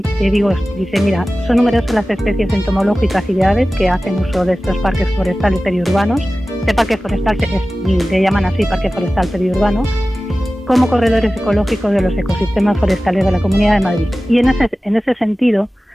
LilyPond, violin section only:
\new Staff \with { instrumentName = "Violin section" } { \time 4/4 \key a \phrygian \tempo 4 = 98 a'16 r8 c''16 r8 d''16 r16 e''16 r16 d''16 r4 r16 | bes'16 r8 c''16 r8 d''16 r16 e''16 r16 d''16 r8. c''16 r16 | a'16 r8 c''16 r8 d''16 r16 e''16 r16 d''16 r4 r16 | bes'16 r8 c''16 r8 d''16 r16 e''16 r16 d''16 r8. c''16 r16 |
a'16 r8 c''16 r8 d''16 r16 e''16 r16 d''16 r4 r16 | bes'16 r8 c''16 r8 d''16 r16 e''16 r16 d''16 r8. c''16 r16 | }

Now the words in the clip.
te digo dice mira son numerosas las especies entomológicas y de aves que hacen uso de estos parques forestales periurbanos este parque forestal es- le llaman así parque forestal periurbano como corredores ecológicos de los ecosistemas forestales de la Comunidad de Madrid. Y en ese, en ese sentido,